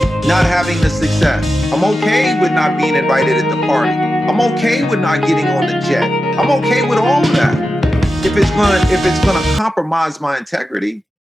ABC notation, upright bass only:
X:1
M:4/4
L:1/16
Q:1/4=150
K:Ebdor
V:1 name="Upright bass" clef=bass
A,,,2 A,,,3 z A,,,2 A,,,2 A,,,2 A,,,2 D,,2 | z16 | z16 | z16 |
z16 | E,,2 E,,2 E,,2 E,,2 E,,2 E,,2 E,,2 D,,2 |]